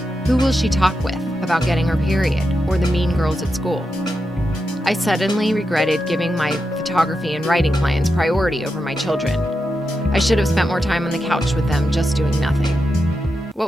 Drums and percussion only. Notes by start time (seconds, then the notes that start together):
0.25 closed hi-hat
0.39 cross-stick, closed hi-hat
0.86 closed hi-hat
1.00 kick, closed hi-hat
1.47 closed hi-hat
1.61 cross-stick, closed hi-hat
2.09 closed hi-hat
2.23 closed hi-hat
2.40 closed hi-hat
2.70 closed hi-hat
2.84 cross-stick, closed hi-hat
3.31 closed hi-hat
3.45 kick, closed hi-hat
3.92 closed hi-hat
4.06 cross-stick, closed hi-hat
4.54 closed hi-hat
4.67 closed hi-hat
4.84 closed hi-hat
5.15 closed hi-hat
5.28 cross-stick, closed hi-hat
5.45 closed hi-hat
5.76 closed hi-hat
5.90 closed hi-hat
6.06 closed hi-hat
6.37 closed hi-hat
6.51 cross-stick, closed hi-hat
6.98 closed hi-hat
7.43 closed hi-hat
7.74 cross-stick
8.04 closed hi-hat
8.35 kick
8.66 closed hi-hat
8.96 cross-stick
9.26 closed hi-hat
9.88 closed hi-hat
10.18 cross-stick
10.50 closed hi-hat
10.80 kick
11.11 closed hi-hat
11.41 cross-stick
11.72 closed hi-hat
12.32 closed hi-hat
12.64 cross-stick
12.94 closed hi-hat
13.25 kick